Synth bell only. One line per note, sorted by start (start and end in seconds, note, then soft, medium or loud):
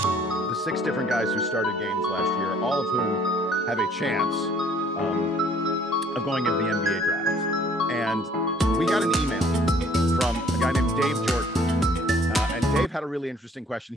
0.04 0.31 C#6 loud
0.30 0.80 D#6 loud
1.11 1.36 F#6 loud
1.38 1.65 F#6 loud
1.64 2.06 B5 medium
2.04 2.16 C#6 loud
2.18 2.68 C#6 loud
2.71 3.24 D#6 loud
3.25 3.52 D#6 medium
3.52 3.77 F#6 loud
3.79 4.20 B5 medium
4.19 4.31 C#6 medium
4.33 4.60 C#6 loud
4.59 5.09 D#6 medium
5.39 5.64 E6 loud
5.65 5.78 E6 loud
5.92 6.34 C#6 medium
6.32 6.38 D#6 loud
6.46 6.74 E6 loud
6.72 6.87 F#6 loud
6.86 7.25 G#6 loud
7.26 7.54 G#6 loud
7.53 7.81 E6 loud
7.80 8.08 C#6 medium
8.07 8.48 B5 medium
8.47 8.59 C#6 medium
8.60 8.88 C#6 medium
8.87 9.37 D#6 medium
9.68 9.93 E6 loud
9.94 10.19 E6 loud
10.21 10.63 B5 medium
10.61 10.74 C#6 loud
10.75 11.03 C#6 loud
11.02 11.52 D#6 loud
11.82 12.10 E6 loud
12.09 12.37 A6 loud
12.36 12.77 B5 medium
12.76 12.85 C#6 medium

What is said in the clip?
the six different guys who started games last year, all of whom have a chance um, of going into the NBA draft. And we got an email from a guy named Dave Jordan. Uh, and Dave had a really interesting question.